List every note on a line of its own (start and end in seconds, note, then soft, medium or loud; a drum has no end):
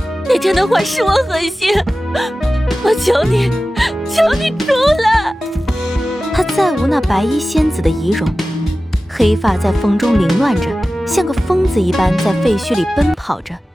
0.00 0.23 E2 medium
0.00 1.84 G#3 soft
0.00 1.85 C#4 soft
0.00 0.32 F#4 medium
0.00 1.85 F#4 soft
0.00 1.86 A#4 medium
0.00 0.25 D#5 medium
0.25 0.81 C#5 medium
0.25 closed hi-hat soft
0.53 0.77 E3 medium
0.53 0.70 C#4 medium
0.53 snare soft
0.53 closed hi-hat soft
0.79 1.14 D#4 medium
0.79 1.34 D#5 medium
0.79 snare medium
0.79 closed hi-hat medium
1.06 1.31 E2 medium
1.06 closed hi-hat medium
1.34 1.51 F#4 medium
1.34 closed hi-hat medium
1.61 1.79 F#4 medium
1.61 closed hi-hat soft
1.75 1.87 E2 medium
1.87 2.13 E2 medium
1.87 3.74 G#3 soft
1.87 3.74 C#4 soft
1.87 2.23 E4 medium
1.87 3.75 F#4 medium
1.87 3.76 G#4 medium
1.87 2.38 B4 medium
1.87 kick medium
1.87 closed hi-hat medium
2.16 closed hi-hat soft
2.40 2.67 B1 medium
2.40 2.60 B3 medium
2.40 2.67 D#5 medium
2.40 closed hi-hat medium
2.67 3.04 D#4 medium
2.67 3.19 B4 loud
2.67 snare loud
2.67 closed hi-hat medium
2.97 3.21 E2 medium
2.97 closed hi-hat soft
3.21 3.48 B1 medium
3.21 3.41 E4 medium
3.21 3.73 A#4 medium
3.21 closed hi-hat medium
3.51 3.68 E4 medium
3.51 closed hi-hat medium
3.76 4.03 E2 medium
3.76 5.64 G#3 medium
3.76 5.64 C#4 medium
3.76 4.12 E4 medium
3.76 5.65 F#4 soft
3.76 5.09 G#4 medium
3.76 kick loud
3.76 closed hi-hat medium
3.80 5.66 A#4 medium
4.05 closed hi-hat soft
4.32 4.57 E3 medium
4.32 4.49 B3 medium
4.32 snare soft
4.32 closed hi-hat soft
4.60 4.94 D#4 medium
4.60 snare loud
4.60 closed hi-hat medium
4.86 5.11 E2 medium
4.86 closed hi-hat medium
5.14 5.31 E4 medium
5.14 5.40 G#5 medium
5.14 kick medium
5.14 closed hi-hat medium
5.41 5.58 E4 medium
5.41 5.67 D#5 medium
5.41 closed hi-hat medium
5.55 5.67 E2 medium
5.67 5.93 E2 medium
5.67 7.54 G#3 medium
5.67 7.55 C#4 medium
5.67 5.85 F#4 medium
5.67 7.56 F#4 medium
5.67 6.22 B4 medium
5.67 kick loud
5.67 crash medium
5.72 7.56 B4 medium
5.95 6.12 E4 medium
5.95 kick medium
5.95 closed hi-hat medium
6.21 6.40 D#4 medium
6.21 6.51 E5 medium
6.21 closed hi-hat medium
6.36 6.60 C#3 medium
6.49 6.84 D#4 medium
6.49 6.76 D#5 loud
6.49 snare medium
6.49 closed hi-hat medium
6.75 6.89 E2 medium
6.75 6.90 C#5 loud
6.75 closed hi-hat medium
6.88 7.02 B4 medium
7.03 7.28 E2 loud
7.03 7.54 G#4 medium
7.03 kick loud
7.03 closed hi-hat medium
7.31 7.48 E4 medium
7.31 closed hi-hat medium
7.57 8.18 E2 medium
7.57 9.44 G#3 medium
7.57 9.45 C#4 soft
7.57 7.75 F#4 medium
7.57 9.45 F#4 medium
7.57 kick loud
7.57 closed hi-hat medium
7.61 9.46 A#4 medium
7.85 8.02 E4 medium
7.85 kick medium
7.85 closed hi-hat medium
8.12 8.29 D#4 medium
8.12 closed hi-hat medium
8.26 8.62 E3 medium
8.39 8.73 D#4 medium
8.39 snare loud
8.39 closed hi-hat medium
8.66 9.15 E2 medium
8.66 closed hi-hat medium
8.93 kick loud
8.93 closed hi-hat medium
9.20 9.33 E2 medium
9.20 9.38 E4 medium
9.20 closed hi-hat medium
9.47 9.72 E2 loud
9.47 11.33 G#3 medium
9.47 11.34 C#4 medium
9.47 9.65 F#4 medium
9.47 11.35 F#4 medium
9.47 9.99 G#4 medium
9.47 11.35 A#4 medium
9.47 kick loud
9.47 closed hi-hat medium
9.75 9.92 E4 medium
9.75 kick medium
9.75 closed hi-hat medium
10.02 10.19 D#4 medium
10.02 10.32 C#5 medium
10.02 snare soft
10.02 closed hi-hat medium
10.15 10.39 C#3 medium
10.29 10.63 D#4 medium
10.29 10.59 B4 loud
10.29 snare loud
10.29 closed hi-hat medium
10.56 10.68 E2 medium
10.56 10.71 A#4 loud
10.56 closed hi-hat medium
10.69 10.84 G#4 medium
10.82 11.08 E2 loud
10.82 11.37 A#4 medium
10.82 kick loud
10.82 closed hi-hat medium
11.11 11.28 E4 medium
11.11 closed hi-hat medium
11.37 11.98 E2 loud
11.37 13.14 G#3 medium
11.37 13.14 C#4 medium
11.37 11.54 F#4 medium
11.37 13.14 F#4 medium
11.37 13.14 A#4 medium
11.37 kick loud
11.37 closed hi-hat medium
11.64 11.81 E4 medium
11.64 kick medium
11.64 closed hi-hat medium
11.92 12.09 D#4 medium
11.92 12.49 C#5 loud
11.92 snare soft
11.92 closed hi-hat medium
12.06 12.42 E3 loud
12.18 12.53 D#4 medium
12.18 snare loud
12.18 closed hi-hat medium
12.46 12.94 E2 medium
12.46 12.65 B4 medium
12.46 closed hi-hat medium
12.63 12.76 D#5 medium
12.74 13.04 G#5 loud
12.74 closed hi-hat medium
13.00 13.13 E2 loud
13.00 13.14 E4 medium
13.00 13.14 F#5 loud
13.00 closed hi-hat medium